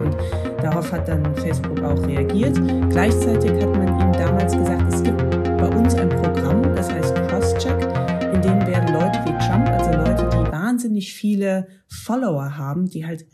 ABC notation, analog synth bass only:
X:1
M:4/4
L:1/16
Q:1/4=114
K:Fm
V:1 name="Analog synth bass" clef=bass
F,, F,, F,, C C, F, C F,, F,, F,, C C, F, C F,, F,, | F,, C C, F, C F,, F,, F,, C C, F, C F,, F,, F,, C | C, F, C F,, F,, F,, C C, F, C F,, F,, F,, C C, F, | C F,, F,, F,, C C, F, C F,, F,, F,, C C, F, C F,, |
B,, B,, B,, F F, B, F B,, B,, B,, F F, B, F B,, B,, |]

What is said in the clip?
Und darauf hat dann Facebook auch reagiert. Gleichzeitig hat man ihm damals gesagt, es gibt bei uns ein Programm, das heißt Crosscheck, in dem werden Leute wie Trump, also Leute, die wahnsinnig viele Follower haben, die halt